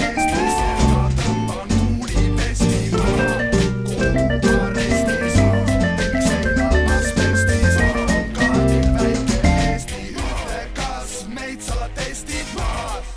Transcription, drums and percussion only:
0.19 snare
0.33 brush sweep, kick, snare
0.79 kick, snare, hi-hat pedal
1.10 snare
1.24 brush sweep, kick, snare
1.70 kick, snare, hi-hat pedal
2.01 snare
2.15 brush sweep, kick, snare
2.61 kick, snare, hi-hat pedal
2.92 snare
3.07 brush sweep, kick, snare
3.52 kick, snare, hi-hat pedal
3.98 brush sweep, kick, snare
4.43 kick, snare, hi-hat pedal
4.74 snare
4.89 brush sweep, kick, snare
5.34 kick, snare, hi-hat pedal
5.66 snare
5.80 brush sweep, kick, snare
6.25 kick, snare, hi-hat pedal
6.56 snare
6.70 brush sweep, kick, snare
7.16 kick, snare, hi-hat pedal
7.47 kick, snare
7.62 brush sweep, kick, snare
8.07 kick, snare, hi-hat pedal
8.53 brush sweep, kick, snare
8.99 hi-hat pedal
9.14 snare
9.28 snare
9.44 kick, snare, crash

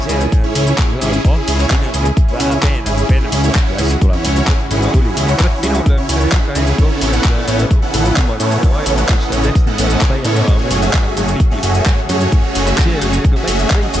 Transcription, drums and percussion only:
0.09 open hi-hat, shaker
0.21 closed hi-hat, shaker
0.32 kick, closed hi-hat, shaker
0.44 closed hi-hat
0.55 open hi-hat, shaker
0.67 closed hi-hat, shaker
0.78 kick, clap, closed hi-hat, shaker
0.90 closed hi-hat
1.01 open hi-hat, shaker
1.13 closed hi-hat, shaker
1.25 kick, closed hi-hat, shaker
1.36 closed hi-hat
1.48 open hi-hat, shaker
1.59 clap, closed hi-hat, shaker
1.70 kick, clap, closed hi-hat, shaker
1.82 closed hi-hat
1.94 open hi-hat, shaker
2.05 closed hi-hat, shaker
2.17 kick, closed hi-hat, shaker
2.28 closed hi-hat
2.40 open hi-hat, shaker
2.51 closed hi-hat, shaker
2.63 kick, clap, closed hi-hat, shaker
2.75 closed hi-hat
2.86 open hi-hat, shaker
2.98 closed hi-hat, shaker
3.09 kick, closed hi-hat, shaker
3.21 closed hi-hat
3.32 open hi-hat, shaker
3.44 closed hi-hat, shaker
3.55 kick, clap, closed hi-hat, shaker
3.67 closed hi-hat
3.78 open hi-hat, shaker
3.90 closed hi-hat, shaker
4.01 kick, closed hi-hat, shaker
4.13 closed hi-hat
4.25 open hi-hat, shaker
4.36 closed hi-hat, shaker
4.47 kick, clap, closed hi-hat, shaker
4.59 closed hi-hat
4.71 open hi-hat, shaker
4.82 closed hi-hat, shaker
4.94 kick, closed hi-hat, shaker
5.05 closed hi-hat
5.17 open hi-hat, shaker
5.28 clap, closed hi-hat, shaker
5.40 kick, clap, closed hi-hat, shaker
5.51 closed hi-hat
5.63 open hi-hat, shaker
5.75 closed hi-hat, shaker
5.86 kick, closed hi-hat, shaker
5.98 closed hi-hat
6.09 open hi-hat, shaker
6.21 closed hi-hat, shaker
6.32 kick, clap, closed hi-hat, shaker
6.44 closed hi-hat
6.55 open hi-hat, shaker
6.67 closed hi-hat, shaker
6.78 kick, closed hi-hat, shaker
6.90 closed hi-hat
7.01 open hi-hat, shaker
7.13 closed hi-hat, shaker
7.24 kick, clap, closed hi-hat, shaker
7.36 closed hi-hat
7.48 open hi-hat, shaker
7.59 closed hi-hat, shaker
7.71 kick, closed hi-hat, shaker
7.82 closed hi-hat
7.94 open hi-hat, shaker
8.05 closed hi-hat, shaker
8.17 kick, clap, closed hi-hat, shaker
8.28 closed hi-hat
8.40 open hi-hat, shaker
8.51 closed hi-hat, shaker
8.63 kick, closed hi-hat, shaker
8.74 closed hi-hat
8.86 open hi-hat, shaker
8.97 clap, closed hi-hat, shaker
9.09 kick, clap, closed hi-hat, shaker
9.21 closed hi-hat
9.32 open hi-hat, shaker
9.44 closed hi-hat, shaker
9.55 kick, closed hi-hat, shaker
9.67 closed hi-hat
9.78 open hi-hat, shaker
9.90 closed hi-hat, shaker
10.01 kick, clap, closed hi-hat, shaker
10.13 closed hi-hat
10.24 open hi-hat, shaker
10.36 closed hi-hat, shaker
10.48 kick, closed hi-hat, shaker
10.59 closed hi-hat
10.71 open hi-hat, shaker
10.82 closed hi-hat, shaker
10.93 kick, clap, closed hi-hat, shaker
11.05 closed hi-hat
11.17 open hi-hat, shaker
11.28 closed hi-hat, shaker
11.40 kick, closed hi-hat, shaker
11.51 closed hi-hat
11.63 open hi-hat, shaker
11.74 closed hi-hat, shaker
11.86 kick, clap, closed hi-hat, shaker
11.98 closed hi-hat
12.09 open hi-hat, shaker
12.21 closed hi-hat, shaker
12.32 kick, closed hi-hat, shaker
12.44 closed hi-hat
12.55 open hi-hat, shaker
12.67 clap, closed hi-hat, shaker
12.78 kick, clap, closed hi-hat, shaker
12.90 closed hi-hat
13.01 open hi-hat, shaker
13.13 closed hi-hat, shaker
13.24 kick, closed hi-hat, shaker
13.36 closed hi-hat
13.48 open hi-hat, shaker
13.59 closed hi-hat, shaker
13.70 kick, clap, closed hi-hat, shaker
13.82 closed hi-hat
13.94 open hi-hat, shaker

